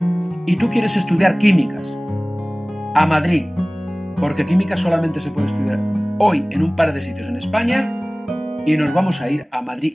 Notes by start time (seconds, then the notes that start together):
Already playing: F#3 D#4 A#4
0.00 F3 F#4
0.30 D#3
0.57 C#3 G#3 C#4 F4 G#4
0.88 C#4
1.18 G#3
1.48 F4
1.78 C#4
2.08 G#2
2.38 F4
2.69 G#4
2.98 F#2 D#5
3.30 B3
3.57 F#3 C#5
3.87 G#4
4.16 F#2 F#3 D#4 F#4 B4
4.47 D#4
4.76 F#3 B4
5.08 F#4
5.37 G#2 G#3 B3 D#4 B4
5.67 B3
5.95 G#3
6.27 D#4
6.55 F#2
6.83 C#4
7.42 F#2
7.69 G#3 B3 A#4 F5
8.02 A#4
8.28 B3 D#5
8.58 A#4
8.87 C#3 F#5
9.19 F#4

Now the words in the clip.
y tú quieres estudiar químicas, a Madrid, porque química solamente se puede estudiar hoy en un par de sitios en España, y nos vamos a ir a Madrid.